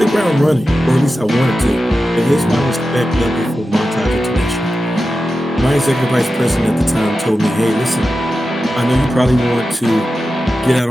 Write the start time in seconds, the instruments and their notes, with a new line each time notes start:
0.07 overdriven electric guitar A2 E3 A3, snare, open hi-hat, tambourine
0.37 overdriven electric guitar E2 B2, tambourine
0.67 overdriven electric guitar E2 B2 E3, kick, open hi-hat, tambourine
0.97 overdriven electric guitar E2 B2, tambourine
1.29 overdriven electric guitar A2 E3 A3, snare, open hi-hat, tambourine
1.60 overdriven electric guitar B2 F#3 B3, kick, tambourine
1.89 overdriven electric guitar A#2 F3 A#3, kick, open hi-hat, tambourine
2.20 tambourine
2.50 overdriven electric guitar E2 B2 E3, snare, open hi-hat, tambourine
2.81 tambourine
3.11 overdriven electric guitar E2 B2, kick, open hi-hat, tambourine
3.15 overdriven electric guitar E3
3.45 overdriven electric guitar E2 B2
3.73 overdriven electric guitar A2 E3 A3, snare, open hi-hat, tambourine
4.04 overdriven electric guitar B2 F#3 B3, kick
4.35 overdriven electric guitar A#2 F3 A#3, kick, open hi-hat, tambourine
4.66 tambourine
4.96 overdriven electric guitar E2 B2 E3, snare, open hi-hat, tambourine
5.28 tambourine
5.57 overdriven electric guitar E2 B2 E3 G3, kick, snare, open hi-hat
5.61 overdriven electric guitar B3 E4
5.88 overdriven electric guitar E3 G3 B3, tambourine
5.93 overdriven electric guitar E4
6.03 overdriven electric guitar G3 B3 E4
6.07 overdriven electric guitar E3
6.18 overdriven electric guitar E2 B2 E3 G3 B3, snare, open hi-hat, tambourine
6.22 overdriven electric guitar E4
6.49 kick, tambourine
6.64 muted overdriven electric guitar stroke, tambourine
6.79 kick, snare, open hi-hat, tambourine
6.93 overdriven electric guitar E4, tambourine
6.98 overdriven electric guitar E3 G3 B3
7.10 overdriven electric guitar E3 G3 B3
7.15 overdriven electric guitar E4
7.27 muted overdriven electric guitar stroke
7.40 overdriven electric guitar E2 B2 E3 G3 B3, snare, open hi-hat, tambourine
7.45 overdriven electric guitar E4
7.70 overdriven electric guitar E3 G3 B3, tambourine
7.75 overdriven electric guitar E4
7.85 overdriven electric guitar G3 B3 E4
7.90 overdriven electric guitar E3
8.00 overdriven electric guitar E2 B2 E3 G3 B3, kick, snare, open hi-hat
8.06 overdriven electric guitar E4
8.30 overdriven electric guitar E3 G3 B3, tambourine
8.35 overdriven electric guitar E4
8.46 overdriven electric guitar B3 E4
8.50 overdriven electric guitar E3 G3
8.61 overdriven electric guitar E2 B2 E3 G3 B3, snare, open hi-hat, tambourine
8.66 overdriven electric guitar E4
8.93 kick, tambourine
9.08 muted overdriven electric guitar stroke, tambourine
9.24 kick, snare, open hi-hat, tambourine
9.37 overdriven electric guitar G3 B3 E4, tambourine
9.42 overdriven electric guitar E3
9.53 overdriven electric guitar E3 G3 B3
9.58 overdriven electric guitar E4
9.71 muted overdriven electric guitar stroke
9.84 overdriven electric guitar E2 B2 E3 G3 B3, snare, open hi-hat, tambourine
9.88 overdriven electric guitar E4
10.14 overdriven electric guitar E3 G3 B3, tambourine
10.19 overdriven electric guitar E4
10.30 overdriven electric guitar G3 B3 E4
10.34 overdriven electric guitar E3
10.44 overdriven electric guitar C3 E3 G3 C4, kick, snare, open hi-hat
10.49 overdriven electric guitar E4
10.75 overdriven electric guitar E3 G3, tambourine